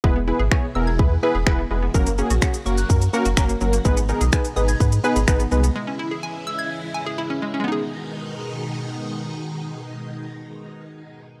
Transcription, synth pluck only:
\new Staff \with { instrumentName = "Synth pluck" } { \time 4/4 \key gis \minor \tempo 4 = 126 gis16 b16 e'16 gis'16 gis''16 r16 e'''16 gis'''16 r8 gis''16 gis'16 e'16 b16 gis16 b16 | fis16 ais16 cis'16 fis'16 fis''16 r16 cis'''16 fis'''16 r8 fis''16 fis'16 cis'16 ais16 fis16 ais16 | gis16 b16 dis'16 gis'16 gis''16 r16 dis'''16 gis'''16 r8 gis''16 gis'16 dis'16 b16 gis16 b16 | gis16 cis'16 e'16 gis'16 gis''16 r16 e'''16 gis'''16 r8 gis''16 gis'16 e'16 cis'16 gis16 cis'16 |
<gis b dis' gis'>1~ | <gis b dis' gis'>1 | }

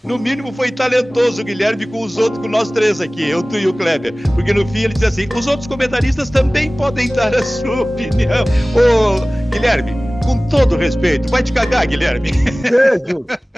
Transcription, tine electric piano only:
\new Staff \with { instrumentName = "Tine electric piano" } { \time 6/8 \key bes \minor \tempo 4. = 57 << { r2. | r2. | r2. | r2 <ees' c''>16 <c' aes'>16 <aes f'>16 <ges ees'>16~ |
<ges ees'>16 r2 r8. | r2. | } \\ { <bes, aes c' des' ees'>4 r8 <bes, aes c' des' f'>4 r8 | <bes, aes c' des' f'>4 r8 <bes, aes c' des' f'>4 r8 | <ges bes c' ees'>4 r8 <ges bes c' ees'>4 r8 | <ges bes c' ges'>4 r8 <ges bes c' ges'>8 r4 |
<aes des' ees' c''>4 r8 <aes des' d' ees' c''>4 r8 | <aes des' ees' c''>4 r8 <aes des' f' c''>4 r8 | } >> }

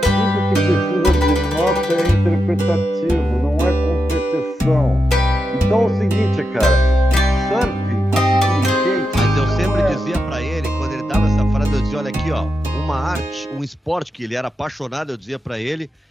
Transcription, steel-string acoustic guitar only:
\new Staff \with { instrumentName = "Steel-string acoustic guitar" } { \time 9/8 \tempo 4. = 40 g8 <d' g' b'>8 d8 <d' g' b'>8 g8 <d' g' b'>8 d8 <d' g' b'>8 <d' g' b'>8 | c8 <c' ees' g'>8 g8 <c' ees' g'>8 c8 <c' ees' g'>8 g8 <c' ees' g'>8 <c' ees' g'>8 | aes8 <ees' c''>8 ees8 <ees' c''>8 aes8 <ees' c''>8 ees8 <ees' aes' c''>8 <ees' aes' c''>8 | }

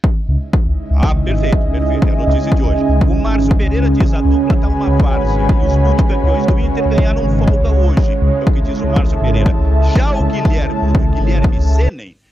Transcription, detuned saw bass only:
\new Staff \with { instrumentName = "Detuned saw bass" } { \clef bass \time 4/4 \key cis \minor \tempo 4 = 121 r8 cis,16 r8 cis,16 r16 cis,8 r16 gis,,8 r16 cis,8 r16 | r8 cis,16 r8 cis,16 r16 cis,8 r16 gis,,8 r16 cis,8 r16 | r8 cis,16 r8 cis,16 r16 cis,8 r16 gis,,8 r16 cis,8 r16 | r8 cis,16 r8 cis,16 r16 cis,8 r16 gis,,8 r16 cis,8 r16 |
r8 cis,16 r8 cis,16 r16 cis,8 r16 gis,,8 r16 cis,8 r16 | r8 cis,16 r8 cis,16 r16 cis,8 r16 gis,,8 r16 cis,8 r16 | }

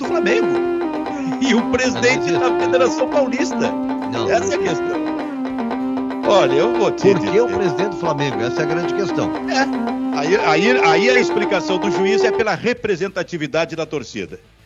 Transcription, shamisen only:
\new Staff \with { instrumentName = "Shamisen" } { \clef bass \time 4/4 \key c \minor \tempo 4 = 116 <c g>8 <c g>16 <c g>16 <c g>8 <c g>16 <c g>16 <c g>8 <c g>16 <c g>16 <c g>8 <c g>16 <c g>16 | <g d'>8 <g d'>16 <g d'>16 <g d'>8 <g d'>16 <g d'>16 <g d'>8 <g d'>16 <g d'>16 <g d'>8 <g d'>16 <g d'>16 | <c g>8 <c g>16 <c g>16 <c g>8 <c g>16 <c g>16 <c g>8 <c g>16 <c g>16 <c g>8 <c g>16 <c g>16 | <g d'>8 <g d'>16 <g d'>16 <g d'>8 <g d'>16 <g d'>16 <g d'>8 <g d'>16 <g d'>16 <g d'>8 <g d'>16 <g d'>16 |
<c g>8 <c g>16 <c g>16 <c g>8 <c g>16 <c g>16 <c g>8 <c g>16 <c g>16 <c g>8 <c g>16 <c g>16 | <g d'>8 <g d'>16 <g d'>16 <g d'>8 <g d'>16 <g d'>16 <g d'>8 <g d'>16 <g d'>16 <g d'>8 <g d'>16 <g d'>16 | }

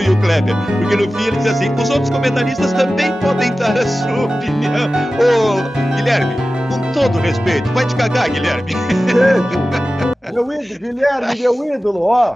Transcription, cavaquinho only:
\new Staff \with { instrumentName = "Cavaquinho" } { \time 4/4 \key cis \phrygian \tempo 4 = 95 <fis' gis' b' d''>16 <gis' b' d''>16 r16 <gis' b' d''>16 <fis' gis' b' d''>16 <gis' b' d''>16 r16 <gis' b' d''>16 <b' cis'' eis''>16 <cis'' eis''>8 <cis'' eis''>8 <cis'' eis''>16 <b' cis'' eis''>16 <cis'' eis''>16 | <e' a' cis'' fis''>16 <a' cis'' fis''>16 r16 <a' cis'' fis''>16 <e' a' cis'' fis''>16 <a' cis'' fis''>16 r16 <a' cis'' fis''>16 <e' a' cis'' fis''>16 <a' cis'' fis''>8 <a' cis'' fis''>8 <a' cis'' fis''>16 <e' a' cis'' fis''>16 <a' cis'' fis''>16 | <e' b' cis'' g''>16 <b' cis'' g''>16 r16 <b' cis'' g''>16 <e' b' cis'' g''>16 <b' cis'' g''>16 r16 <b' cis'' g''>16 <e' bes' c'' e''>16 <bes' c'' e''>8 <bes' c'' e''>8 <bes' c'' e''>16 <e' bes' c'' e''>16 <bes' c'' e''>16 | <d' a' b' d''>16 <a' b' d''>16 r16 <a' b' d''>16 <d' a' b' d''>16 <a' b' d''>16 r16 <a' b' d''>16 <d' a' b' d''>16 <a' b' d''>8 <a' b' d''>8 <a' b' d''>16 <d' a' b' d''>16 <a' b' d''>16 | }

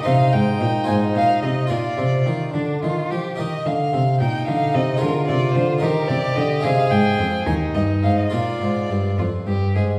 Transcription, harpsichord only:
<<
  \new Staff \with { instrumentName = "Harpsichord" } { \time 6/8 \key bes \mixolydian \tempo 4. = 73 <ees' c''>4. <f' c''>4. | <f' bes'>2. | <ees' bes'>2. | <aes f' bes'>4. <ees' bes'>4. |
<aes ees' aes'>2. | <f' bes'>2. | }
  \new Staff \with { instrumentName = "Harpsichord" } { \clef bass \time 6/8 \key bes \mixolydian c8 aes,8 bes,8 aes,8 bes,8 c8 | bes,8 c8 ees8 d8 ees8 f8 | ees8 d8 c8 bes,8 d8 c8 | d8 c8 d8 ees8 c8 d8 |
c8 aes,8 f,8 ees,8 g,8 aes,8 | bes,8 aes,8 g,8 f,8 g,8 aes,8 | }
>>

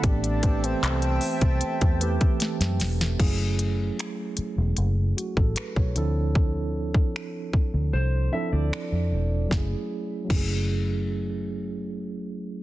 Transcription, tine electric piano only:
\new Staff \with { instrumentName = "Tine electric piano" } { \time 4/4 \key d \lydian \tempo 4 = 76 << { r1 | r2 r8 fis'16 a'16 b'16 cis''8 r16 | r1 | r1 | } \\ { <e a b c' g'>8 <e a c' g' b'>4. r8 <e a c' g' b'>4 r8 | <fis a cis' e' gis'>4. r2 <f c' d' e' a'>8~ | <f c' d' e' a'>4 r4. <f c' d' e' a'>4 r8 | <fis a cis' e' gis'>8 r8 <fis a cis' e' gis'>2. | } >> }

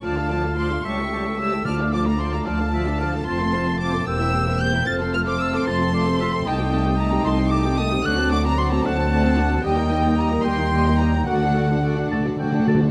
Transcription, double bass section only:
\new Staff \with { instrumentName = "Double bass section" } { \clef bass \time 6/8 \key d \minor \tempo 4. = 75 d,4. cis,4. | d,4. d,4. | f,,4. e,,4. | f,,4. f,,4. |
\key d \phrygian c,4. c,4. | d,4. d,4. | ees,4. ees,4. | d,4. d,4. | }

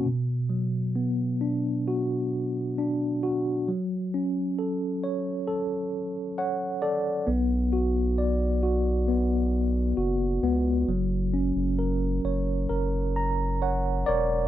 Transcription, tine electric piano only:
\new Staff \with { instrumentName = "Tine electric piano" } { \time 4/4 \key b \minor \tempo 4 = 66 << { r1 | r2. fis''8 d''8 | r1 | r2 r8 ais''8 fis''8 <cis'' d''>8 | } \\ { b,8 fis8 b8 d'8 fis'4 d'8 fis'8 | fis8 cis'8 a'8 cis''8 a'4 cis''8 a'8 | b8 fis'8 d''8 fis'8 b4 fis'8 b8 | fis8 cis'8 ais'8 cis''8 ais'4 cis''8 ais'8 | } >> }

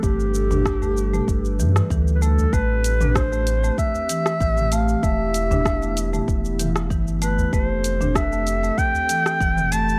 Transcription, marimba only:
\new Staff \with { instrumentName = "Marimba" } { \time 4/4 \key a \minor \tempo 4 = 96 a8. d'16 r16 a16 r16 a8. e16 r16 e8 a8 | a8. d'16 r16 a16 r16 a8. e16 r16 e8 a8 | a8. d'16 r16 a16 r16 a8. e16 r16 e8 a8 | a8. d'16 r16 a16 r16 a8. e16 r16 e8 a8 | }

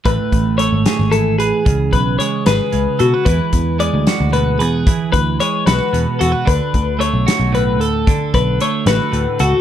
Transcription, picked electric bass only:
\new Staff \with { instrumentName = "Picked electric bass" } { \clef bass \time 6/8 \key a \major \tempo 4. = 75 a,,16 r16 a,,8. gis,,16 r16 gis,,8. a,,16 r16 | cis,8 b,,8 r8 gis,,16 r16 cis,16 r16 b,16 r16 | e,16 r16 e,8. d,16 r16 d,8. e,8 | r8 d,8 r8 b,,16 r16 e,16 r16 e,16 r16 |
d,16 r16 d,8. b,,16 r16 b,,8. d,8 | r8 b,,8 r8 a,,16 r16 d,16 r16 cis,16 r16 | }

